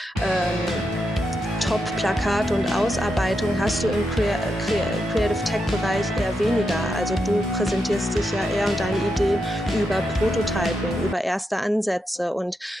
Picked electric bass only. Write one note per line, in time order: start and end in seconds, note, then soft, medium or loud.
0.17 0.36 A1 medium
0.43 0.61 A1 medium
0.68 0.87 E1 medium
0.94 1.12 A1 medium
1.17 1.36 E2 medium
1.42 1.61 A1 medium
1.67 1.85 A1 medium
1.93 2.11 A1 medium
2.17 2.36 E1 medium
2.43 2.61 E1 medium
2.69 2.87 B1 medium
2.93 3.11 E1 medium
3.18 3.36 B1 medium
3.42 3.61 E1 medium
3.68 3.86 E1 medium
3.92 4.10 E1 medium
4.17 4.36 A1 medium
4.45 4.63 A1 loud
4.69 4.87 E1 medium
4.92 5.11 A1 medium
5.18 5.36 E2 loud
5.44 5.62 A1 loud
5.68 5.86 A1 medium
5.93 6.11 A1 medium
6.18 6.36 B1 loud
6.43 6.61 B1 loud
6.69 6.86 F#1 medium
6.92 7.11 B1 medium
7.16 7.35 F#2 medium
7.40 7.59 B1 loud
7.67 7.85 B1 medium
7.91 8.10 B1 medium
8.16 8.35 A1 medium
8.41 8.60 A1 medium
8.65 8.84 E1 medium
8.91 9.10 A1 medium
9.17 9.35 E2 loud
9.41 9.60 A1 medium
9.67 9.85 A1 medium
9.91 10.09 D#2 medium
10.16 10.34 E1 medium
10.42 10.60 E1 medium
10.66 10.85 B1 medium
10.92 11.10 E1 medium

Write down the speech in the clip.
ähm, Top-Plakat und Ausarbeitung hast du im Creative Tech-Bereich eher weniger. Also du präsentierst dich ja eher und deine Ideen über Prototyping, über erste Ansätze und